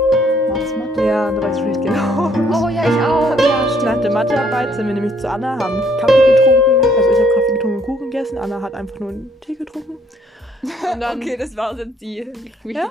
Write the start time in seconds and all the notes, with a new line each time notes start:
Already playing: D#4 C5
0.12 F2 D#4
0.55 D#4
0.98 C5
1.42 F2
1.87 G2
2.34 A2
2.83 A#2 A#3 D4
3.38 D5
4.30 G#4
4.36 F5
5.60 D5
6.08 C5
6.83 A#4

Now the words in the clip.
war das Mathe? Ja, da war ich so schlecht gelaunt. Oh ja, ich auch. Ja, stimmt. Nach der Mathearbeit Mathe. sind wir nämlich zu Anna, haben Kaffee getrunken. Also ich habe Kaffee getrunken und Kuchen gegessen. Anna hat einfach nur einen Tee getrunken. Und dann, okay, das war jetzt die wichtige Ja?